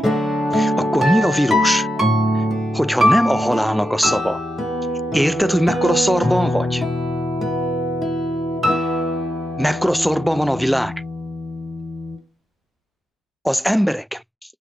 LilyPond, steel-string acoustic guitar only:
\new Staff \with { instrumentName = "Steel-string acoustic guitar" } { \time 4/4 \key e \minor \tempo 4 = 53 << { <fis a d' fis'>8 a4 a4 d'8 a8 d'8 | g'8 b4 b4 e'8 b8 e'8 | <e b e' g'>1 | } \\ { d4 fis4 a,2 | e,4 e4 b,2 | e,1 | } >> }